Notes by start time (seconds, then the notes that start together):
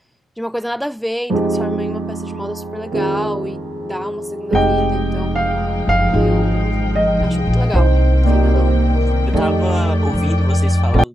1.30 F2 F3 G#3 D#4
1.35 G4
2.91 D#3 C4 F4 G#4
4.51 F1 F3 G#3 C4 D#4 D#5 G5
4.55 G4 G5
5.35 F5
5.87 F#1 F5
6.13 G#1 D#4 F4 G#4
6.95 D#5
7.20 C2
7.47 A#1
7.73 C2 D#3 A#3 C4 C5
7.77 D#4
8.25 A#3 D#4 D5
8.30 G4
8.54 C5
8.95 A#4
9.33 F2 A3 D#4 G4 D5
10.13 F2
10.94 A#1 F3 A3 C4 D4 F4 A4
10.98 D5 G5